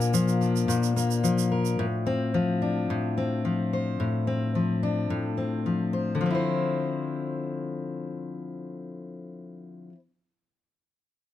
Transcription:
0.00 0.67 A#2 medium
0.00 0.13 F3 medium
0.00 0.95 A#3 medium
0.00 0.41 D4 medium
0.00 1.50 A#4 medium
0.00 shaker soft
0.14 1.23 F3 medium
0.14 shaker medium
0.28 shaker soft
0.41 2.09 D4 medium
0.41 shaker soft
0.56 shaker soft
0.68 1.79 A#2 medium
0.68 shaker medium
0.83 shaker soft
0.96 1.85 A#3 medium
0.96 shaker soft
1.11 shaker soft
1.24 2.34 F3 medium
1.24 shaker medium
1.38 shaker soft
1.52 1.85 A#4 soft
1.65 shaker soft
1.79 2.89 A2 medium
2.06 3.17 C4 medium
2.34 3.44 F3 medium
2.62 4.83 D4 medium
2.90 3.99 A2 medium
3.18 4.27 C4 soft
3.45 4.55 F3 medium
3.73 5.93 C5 soft
4.00 5.09 A2 medium
4.27 5.37 C4 medium
4.55 5.65 F3 medium
4.83 6.29 D4 medium
5.10 6.27 A2 medium
5.37 6.25 C4 soft
5.66 6.20 F3 soft
5.93 6.34 C5 soft
6.15 9.89 D3 medium
6.21 9.92 F3 medium
6.26 9.95 C4 medium
6.30 9.97 E4 medium
6.35 9.99 C5 medium

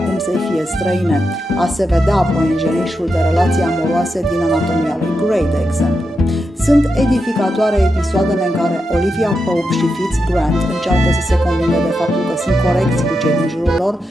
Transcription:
0.00 0.15 G#3 medium
0.00 0.16 B3 soft
0.00 0.16 E4 soft
0.00 0.17 G#4 medium
0.00 0.17 E5 medium
0.17 0.36 D5 medium
0.34 0.54 G#3 medium
0.34 0.54 B3 soft
0.34 0.55 E4 soft
0.34 0.55 G#4 medium
0.34 0.65 E5 medium
0.66 0.74 F5 medium
0.73 1.24 G2 medium
0.73 1.01 G5 medium
1.04 1.08 F5 medium
1.11 1.31 G3 medium
1.11 1.32 B3 soft
1.11 1.32 D4 soft
1.11 1.33 G4 medium
1.11 1.68 G5 medium
1.50 1.69 E2 medium
1.50 1.70 G3 soft
1.50 1.71 B3 soft
1.50 1.71 D4 medium
1.50 1.72 G4 medium
1.70 1.88 D2 medium
1.89 2.40 C2 medium
1.89 2.21 E5 medium
2.21 2.30 F5 medium
2.29 2.49 G3 medium
2.29 2.49 A#3 medium
2.29 2.50 C4 soft
2.29 2.50 E4 medium
2.29 2.50 E5 medium
2.50 2.69 D5 medium
2.66 2.87 G3 soft
2.66 2.88 A#3 soft
2.66 2.87 C4 soft
2.66 2.88 E4 medium
2.66 2.96 E5 medium
3.07 3.58 F2 medium
3.07 3.38 F5 medium
3.37 3.47 A5 medium
3.45 3.66 G3 soft
3.45 3.66 A3 soft
3.45 3.66 C4 medium
3.45 3.67 F4 medium
3.45 3.67 G5 medium
3.66 3.84 F5 medium
3.84 4.05 G3 medium
3.84 4.05 A3 soft
3.84 4.05 C4 medium
3.84 4.06 F4 medium
3.84 4.12 G5 medium
4.23 4.74 F2 medium
4.23 4.54 D5 medium
4.53 4.83 F5 medium
4.61 4.82 F3 medium
4.61 4.82 A3 medium
4.61 4.83 D4 medium
4.61 4.83 E4 medium
4.83 4.92 E5 medium
5.01 5.21 F3 medium
5.01 5.22 A3 soft
5.01 5.22 D4 medium
5.01 5.22 E4 medium
5.01 6.15 D5 medium
5.41 5.92 E2 medium
5.80 6.00 E3 medium
5.80 6.00 A3 medium
5.80 6.00 B3 medium
5.80 6.01 E4 medium
6.18 6.45 E2 medium
6.18 6.39 E3 medium
6.18 6.39 G#3 medium
6.18 6.40 B3 medium
6.18 6.40 E4 medium
6.59 7.10 A1 medium
6.59 6.90 E5 medium
6.89 6.99 F5 medium
6.98 7.18 G3 soft
6.98 7.18 A3 soft
6.98 7.19 C4 soft
6.98 7.19 E4 medium
6.98 7.19 G5 medium
7.20 7.39 A5 medium
7.36 7.56 G3 medium
7.36 7.57 A3 medium
7.36 7.57 C4 soft
7.36 7.58 E4 medium
7.36 7.56 G5 medium
7.57 7.77 G5 medium
7.77 8.27 D2 medium
7.77 7.97 F5 medium
7.96 8.15 E5 medium
8.15 8.35 F3 medium
8.15 8.35 A3 soft
8.15 8.36 C4 soft
8.15 8.36 D4 medium
8.15 8.34 D5 medium
8.35 8.55 D5 medium
8.54 8.74 F3 medium
8.54 8.74 A3 medium
8.54 8.75 C4 soft
8.54 8.75 D4 medium
8.54 8.95 F5 medium
8.93 9.44 E2 medium
8.93 9.24 G5 medium
9.24 9.33 A5 medium
9.31 9.52 E3 medium
9.31 9.52 A3 medium
9.31 9.53 B3 medium
9.31 9.53 E4 medium
9.31 9.52 B5 medium
9.54 9.71 C6 medium
9.70 9.91 E3 soft
9.70 9.92 A3 soft
9.70 9.92 B3 medium
9.70 9.92 E4 medium
9.70 9.92 B5 medium
9.94 10.13 B5 medium
10.11 10.62 A1 medium
10.11 10.33 A5 medium
10.33 10.41 F5 medium
10.49 10.70 E3 medium
10.49 10.70 A3 soft
10.49 10.70 C4 soft
10.49 10.71 E4 medium
10.49 10.70 C5 medium
10.49 10.71 E5 medium
10.71 10.89 C5 medium
10.71 10.92 E5 medium
10.90 11.09 C2 medium
10.90 11.10 E3 soft
10.90 11.11 A3 soft
10.90 11.11 C4 medium
10.90 11.11 E4 medium
10.90 11.28 E5 medium
10.90 11.32 A5 medium
11.09 11.27 D2 medium
11.29 11.81 D2 medium
11.29 11.36 A4 medium
11.29 11.37 C5 medium
11.37 11.44 A4 soft
11.37 11.43 C5 medium
11.44 11.60 A4 medium
11.44 11.60 C5 medium
11.61 11.69 C5 medium
11.61 11.70 E5 medium
11.68 11.89 F3 medium
11.68 11.89 A3 soft
11.68 11.90 C4 soft
11.68 11.90 D4 medium
11.68 11.88 A4 medium
11.68 11.91 D5 medium
11.89 12.09 A4 medium
11.89 12.09 C5 medium
12.08 12.29 F3 medium
12.08 12.29 A3 medium
12.08 12.29 C4 medium
12.08 12.29 D4 medium
12.08 12.37 A4 medium
12.08 12.40 D5 medium
12.40 12.48 C5 medium
12.40 12.49 E5 medium
12.48 12.99 B1 medium
12.48 12.76 B4 medium
12.48 12.78 D5 medium
12.78 12.87 A4 medium
12.78 12.88 C5 medium
12.85 13.06 D3 medium
12.85 13.07 F3 medium
12.85 13.07 B3 soft
12.85 13.07 D4 medium
12.85 12.95 B4 medium
12.85 12.95 D5 medium
12.96 13.02 A4 medium
12.96 13.02 C5 medium
13.03 13.44 B4 medium
13.03 13.44 D5 medium
13.23 13.45 D3 soft
13.23 13.45 F3 medium
13.23 13.46 B3 soft
13.23 13.46 D4 medium
13.66 13.78 E2 medium
13.66 13.78 G#4 medium
13.66 13.78 B4 medium

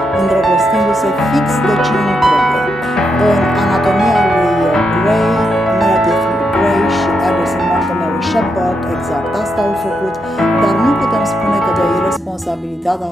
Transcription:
0.00 1.15 C#2 medium
0.00 1.21 C#3 medium
0.00 1.03 C#4 medium
0.00 1.21 E4 medium
0.00 0.23 A4 medium
0.13 0.38 C#5 medium
0.28 0.53 E5 medium
0.44 0.68 A5 loud
0.59 0.83 E5 medium
0.74 0.98 C#5 medium
0.89 1.13 A4 medium
1.03 1.19 C#4 medium
1.18 2.93 D2 medium
1.34 1.58 D3 medium
1.49 1.73 B3 medium
1.64 1.88 F#4 medium
1.78 2.02 B4 medium
1.94 2.17 F#4 medium
2.08 2.32 F#5 medium
2.22 2.46 B5 loud
2.38 2.62 F#5 medium
2.53 2.77 B4 medium
2.67 2.91 F#4 medium
2.82 2.97 B3 medium
2.96 4.70 E1 medium
2.96 4.71 E2 medium
3.12 3.36 B2 medium
3.28 3.51 D4 medium
3.41 3.65 F#4 medium
3.55 3.79 G#4 medium
3.70 3.94 D5 medium
3.85 4.09 F#5 medium
3.99 4.24 G#5 medium
4.15 4.39 F#5 medium
4.30 4.54 D5 medium
4.45 4.69 G#4 medium
4.60 4.75 D4 medium
4.74 6.50 A1 medium
4.74 6.51 A2 medium
4.91 5.15 E3 medium
5.05 5.29 C#4 medium
5.21 5.45 E4 medium
5.36 5.60 A4 medium
5.51 5.75 C#5 medium
5.66 5.90 E5 medium
5.81 6.05 A5 loud
5.96 6.20 E5 medium
6.11 6.34 C#5 medium
6.25 6.49 A4 medium
6.40 6.55 C#4 medium
6.53 7.71 F#1 medium
6.53 7.72 F#2 medium
6.69 6.93 C#3 medium
6.83 7.07 C#4 medium
6.98 7.22 E4 medium
7.12 7.37 A4 medium
7.28 7.53 C#5 medium
7.43 7.69 E5 medium
7.60 7.75 A5 medium
7.75 8.38 F#2 medium
7.91 8.17 F#3 medium
8.08 8.34 B3 soft
8.24 8.41 D#4 medium
8.40 10.33 E1 medium
8.40 10.34 E2 medium
8.57 8.84 B2 soft
8.74 9.01 B3 medium
8.92 9.18 E4 medium
9.08 9.34 G#4 medium
9.24 9.50 B4 medium
9.41 9.67 E5 medium
9.57 9.83 G#5 medium
9.74 9.99 E5 medium
9.90 10.16 B4 medium
10.07 10.32 G#4 soft
10.23 10.38 B3 soft
10.38 12.16 A1 medium
10.38 12.17 A2 medium
10.38 10.71 E5 medium
10.54 10.78 C#4 medium
10.58 10.91 C#6 medium
10.79 11.11 A4 medium
10.84 11.08 C#4 medium
11.00 11.32 C#6 medium
11.14 11.39 C#4 medium
11.20 11.52 E5 medium
11.41 11.73 C#6 medium
11.46 11.70 C#4 medium
11.61 11.93 A4 medium
11.77 12.00 C#4 medium
11.81 12.01 G#4 medium
12.00 12.17 A4 medium
12.06 12.17 C#4 medium

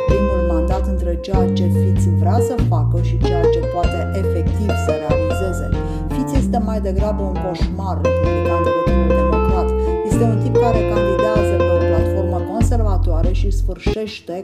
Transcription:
0.00 0.11 A#4 medium
0.08 1.13 C2 loud
0.08 0.66 C3 medium
0.08 1.98 C5 loud
0.08 kick medium
0.70 1.29 G3 medium
0.70 kick medium
1.34 2.38 G2 loud
1.34 1.92 G3 medium
1.34 1.73 A#4 medium
1.34 kick medium
1.75 2.36 A#4 soft
1.96 2.55 G3 medium
1.96 kick medium
2.38 2.58 A#4 medium
2.58 3.63 A#1 loud
2.58 3.18 A#3 medium
2.58 kick medium
3.21 3.80 D4 medium
3.21 3.44 G#4 loud
3.21 kick medium
3.44 3.63 A#4 loud
3.63 3.84 C5 loud
3.83 4.88 F2 loud
3.83 4.42 F3 medium
3.83 4.68 F5 loud
3.83 kick medium
4.24 4.86 A#4 medium
4.47 5.05 D4 medium
4.47 kick medium
4.69 4.88 F5 loud
4.87 5.08 A#4 medium
4.87 5.10 D#5 loud
5.09 6.14 F1 loud
5.09 5.68 F3 medium
5.09 5.31 C5 loud
5.09 kick medium
5.30 6.35 F5 loud
5.72 6.10 D#3 medium
5.72 kick medium
6.10 6.35 D3 medium
6.35 7.39 C2 loud
6.35 6.94 C3 medium
6.35 kick medium
6.98 7.35 D3 medium
6.98 kick medium
7.35 7.59 E3 medium
7.59 8.65 F2 loud
7.59 8.18 F3 medium
7.59 kick medium
8.05 8.44 C5 loud
8.23 8.81 A3 medium
8.23 8.87 F4 medium
8.23 kick medium
8.45 8.65 C5 medium
8.66 9.07 C5 medium
8.87 9.91 C2 loud
8.87 9.44 C3 medium
8.87 9.70 F4 medium
8.87 kick medium
9.10 9.29 C5 medium
9.32 10.13 A4 medium
9.48 10.06 A3 medium
9.48 kick medium
9.87 10.13 F4 soft
10.11 11.16 A#1 loud
10.11 10.69 A#2 medium
10.11 10.73 A#3 soft
10.11 11.74 D4 soft
10.11 10.75 G#4 medium
10.11 10.54 A#4 medium
10.11 kick medium
10.55 10.95 C5 loud
10.74 11.32 A#3 medium
10.74 11.35 F4 medium
10.74 kick medium
10.96 11.16 C5 medium
11.19 11.59 C5 loud
11.35 12.40 F2 loud
11.35 11.94 F3 medium
11.35 11.78 F4 medium
11.35 kick medium
11.60 12.42 C5 medium
11.75 12.37 D4 soft
11.81 12.63 F4 medium
11.98 12.57 A#3 medium
11.98 kick medium
12.39 12.60 D4 soft
12.61 13.65 F1 loud
12.61 13.20 A2 medium
12.61 kick medium
13.23 13.81 C4 medium
13.23 kick medium
13.86 13.94 C2 loud
13.86 13.94 A2 medium
13.86 13.94 G#4 loud
13.86 kick medium

